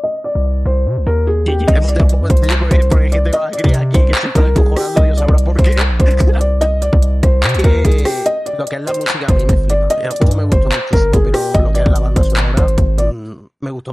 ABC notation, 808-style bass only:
X:1
M:4/4
L:1/16
Q:1/4=146
K:Gphr
V:1 name="808-style bass" clef=bass
z3 C,,3 C,,2 C, C,, E,,6 | C,,3 C,,2 G,, C,,4 C,,2 C,,4 | z3 C,3 C,,2 z2 C,,2 C,,2 z2 | C,,3 C,,3 C,,3 B,,, C,,2 C,,4- |
C,,3 C,,3 C,,2 C, C,, E,,2 C,,2 z2 | z8 z2 G,,,2 G,,,4 | z3 G,,3 G,,,2 z2 G,,,2 G,,,2 z2 | A,,,3 A,,,3 A,,,3 G,,, A,,,2 A,,,4 |]